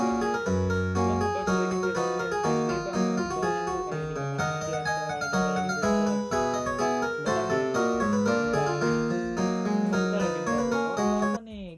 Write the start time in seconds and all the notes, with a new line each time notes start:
Already playing: A#2 A#3 C#4 F#4
0.21 G#4
0.34 A#4
0.46 F#2 B4
0.70 A#4
0.95 A#3 C#4 F#4
1.21 G#4
1.47 F#3 D#4 F#4 A#4
1.71 F#4
1.83 A#4
1.95 F3 D#4 F#4 B4
2.19 A#4
2.32 G#4
2.44 D#3 A#3 D#4 F#4
2.69 F4
2.93 F#3 A#3 D#4
3.17 F4
3.31 F#4
3.43 F3 G#4
3.67 F#4
3.92 D#3
4.16 C#3
4.39 D#3 A#4 D#5 F#5
4.61 D#5
4.73 F#5
4.86 D#5 G#5
5.09 F#5
5.21 F5
5.33 F#3 F#4 A#4 D#5
5.56 F#5
5.69 F5
5.82 G#3 G#4 B4 E5
6.07 B4
6.31 B2 G#4 B4 E5
6.54 D#5
6.66 C#5
6.79 B3 E4 G#4
7.02 A#4
7.26 A2 F#4 A4 C5
7.50 C3 A4
7.74 A#2 F#4 A#4 D#5
8.00 G#2 C#5
8.13 B4
8.26 A#2 D4 F4 A#4
8.53 D3 G#4
8.66 F4
8.81 D#3 A#3 F4
9.10 F3
9.37 F#3 A#3 D#4
9.65 G#3
9.93 F#3 D#4 A#4
10.20 F3 D#4 B4
10.47 A#3 C#5
10.58 B4
10.72 C#4 A#4
10.97 G#3 F#4 D#5
11.22 C#5